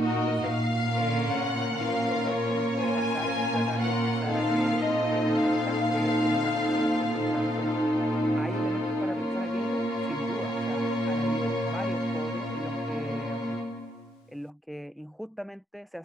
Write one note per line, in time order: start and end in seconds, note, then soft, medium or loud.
0.00 0.33 A#2 soft
0.00 0.42 A#3 soft
0.00 0.42 D#4 soft
0.00 0.42 F#4 soft
0.00 0.42 A#4 soft
0.00 0.41 D#5 soft
0.43 1.20 A#2 soft
0.43 1.30 F5 medium
0.85 1.73 A#3 soft
0.85 1.73 C#4 soft
0.85 1.74 F4 soft
0.85 1.74 A#4 soft
1.30 2.13 A#2 soft
1.30 1.76 F#5 medium
1.74 2.74 A#3 soft
1.74 2.74 C#4 soft
1.74 2.75 F4 soft
1.74 2.75 A#4 soft
1.79 2.27 F5 medium
2.26 3.15 A#2 soft
2.26 2.78 C#5 medium
2.76 3.73 A#3 soft
2.76 3.73 C#4 soft
2.76 3.74 F4 soft
2.76 3.74 A#4 soft
2.76 3.77 G#5 medium
3.26 4.15 A#2 soft
3.74 4.25 A#3 soft
3.74 4.25 C#4 soft
3.74 4.24 F4 soft
3.74 4.25 A#4 soft
3.81 4.29 F#5 soft
4.25 5.22 A#2 soft
4.25 4.78 C4 soft
4.25 4.78 D#4 soft
4.25 4.78 F4 soft
4.25 4.78 A4 soft
4.31 4.81 F5 medium
4.79 5.88 C4 soft
4.79 5.89 D#4 soft
4.79 5.89 F4 soft
4.79 5.89 A4 soft
4.79 5.36 D#5 medium
5.35 6.35 A#2 soft
5.35 7.78 F5 medium
5.91 7.09 C4 soft
5.91 7.09 D#4 soft
5.91 7.09 F4 soft
5.91 7.09 A4 soft
6.50 7.62 A#2 soft
7.10 8.44 C4 soft
7.10 8.44 D#4 soft
7.10 8.44 F4 soft
7.10 8.44 A4 soft
7.78 9.01 A#2 soft
8.47 9.15 C4 soft
8.47 9.15 D#4 soft
8.47 9.16 F4 soft
8.47 9.16 A4 soft
9.15 13.53 A#2 soft
9.15 13.52 A#3 soft
9.15 13.52 C#4 soft
9.15 13.54 F4 soft
9.15 13.54 A#4 soft
9.15 13.53 C#5 soft